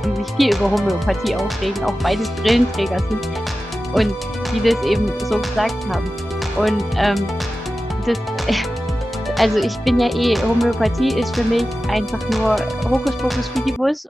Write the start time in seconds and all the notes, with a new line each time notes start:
Already playing: G5
0.03 A2 A3 C4 E4 G4 A4 C5 E5 C6, kick, closed hi-hat
0.16 closed hi-hat
0.28 A2, closed hi-hat
0.40 A2 C5, closed hi-hat
0.53 A1, kick, clap, closed hi-hat
0.65 A1, closed hi-hat
0.77 A1 A2 A3 C4 E4 G4 D5, closed hi-hat
0.90 E2, closed hi-hat
1.02 A1, kick, closed hi-hat
1.14 B4, closed hi-hat
1.27 A1, closed hi-hat
1.39 A1 A4, closed hi-hat
1.51 G1, kick, clap, closed hi-hat
1.63 closed hi-hat
1.76 G1 G4, closed hi-hat
1.88 G1, closed hi-hat
2.00 E2 E3 B3 D4 E4 G4 B4 D6, kick, closed hi-hat, crash
2.13 closed hi-hat
2.25 E2, closed hi-hat
2.37 E2 G4, closed hi-hat
2.49 E2, kick, clap, closed hi-hat
2.62 E2, closed hi-hat
2.74 E2 E3 B3 D4 E4 G4 A4, closed hi-hat
2.86 E2, closed hi-hat
2.99 E2, kick, closed hi-hat
3.11 G4, closed hi-hat
3.23 E2, closed hi-hat
3.35 E2 A4, closed hi-hat
3.48 E1, kick, clap, closed hi-hat
3.60 closed hi-hat
3.72 B1 F#4, closed hi-hat
3.85 B1, closed hi-hat
3.96 B1 B2 B3 D4 F#4 B4 D5 F#5, kick, closed hi-hat
4.09 closed hi-hat
4.22 F#1, closed hi-hat
4.34 F#1 B4, closed hi-hat
4.46 B1, kick, clap, closed hi-hat
4.58 B1, closed hi-hat
4.70 B1 B2 B3 D4 F#4 B4, closed hi-hat
4.83 F#1, closed hi-hat
4.95 B1, kick, closed hi-hat
5.08 B4, closed hi-hat
5.20 B1, closed hi-hat
5.32 B1 B4, closed hi-hat
5.44 B1, kick, clap, closed hi-hat
5.57 closed hi-hat
5.69 B1 A4, closed hi-hat
5.81 B1, closed hi-hat
5.93 E2 E3 B3 D4 E4 G4 B4 E5 G5, kick, closed hi-hat
6.06 closed hi-hat
6.18 E2, closed hi-hat
6.30 E2 G4, closed hi-hat
6.43 E2, kick, clap, closed hi-hat
6.55 E2, closed hi-hat
6.67 E2 E3 B3 D4 E4 G4 A4, closed hi-hat
6.80 E2, closed hi-hat
6.92 E2, kick, closed hi-hat
7.04 G4, closed hi-hat
7.17 E2, closed hi-hat
7.29 E2 A4, closed hi-hat
7.41 E1, kick, clap, closed hi-hat
7.54 closed hi-hat
7.66 B1 F#4, closed hi-hat
7.78 B1, closed hi-hat
7.90 A2 A3 C4 E4 G4 A4 A5, kick, closed hi-hat
8.03 closed hi-hat
8.15 A2, closed hi-hat
8.27 A2 A4, closed hi-hat
8.39 A1, kick, clap, closed hi-hat
8.52 A1, closed hi-hat
8.64 A1 A2 A3 C4 E4 G4 B4, closed hi-hat
8.76 E2, closed hi-hat
8.89 A1, kick, closed hi-hat
9.01 C5, closed hi-hat
9.13 A1 A2 A3 C4 E4 G4, closed hi-hat
9.26 A1 D5, closed hi-hat
9.38 A2, kick, clap, closed hi-hat
9.50 A2 A3 C4 E4 G4, closed hi-hat
9.62 A2 E5, closed hi-hat
9.75 A1, closed hi-hat
9.87 E2 E3 B3 D4 E4 G4 B4 D6, kick, closed hi-hat
9.99 closed hi-hat
10.12 E2, closed hi-hat
10.24 E2 G4, closed hi-hat
10.36 E2, kick, clap, closed hi-hat
10.49 E2, closed hi-hat
10.61 E2 E3 B3 D4 E4 G4 A4, closed hi-hat
10.73 E2, closed hi-hat
10.85 E2, kick, closed hi-hat
10.98 G4, closed hi-hat
11.10 E2, closed hi-hat
11.22 E2 A4, closed hi-hat
11.35 E1, kick, clap, closed hi-hat
11.47 closed hi-hat
11.59 B1 F#4, closed hi-hat
11.71 B1, closed hi-hat
11.83 B1 B2 B3 D4 F#4 B4 D5 F#5, kick, closed hi-hat
11.96 closed hi-hat
12.08 F#1, closed hi-hat
12.21 F#1 B4, closed hi-hat
12.33 B1, kick, clap, closed hi-hat
12.45 B1, closed hi-hat
12.57 B1 B2 B3 D4 F#4 B4, closed hi-hat
12.70 F#1, closed hi-hat
12.82 B1, kick, closed hi-hat
12.95 B4, closed hi-hat
13.07 B1, closed hi-hat
13.19 B1 B4, closed hi-hat
13.31 B1, kick, clap, closed hi-hat
13.44 closed hi-hat
13.56 B1 A4, closed hi-hat
13.68 B1, closed hi-hat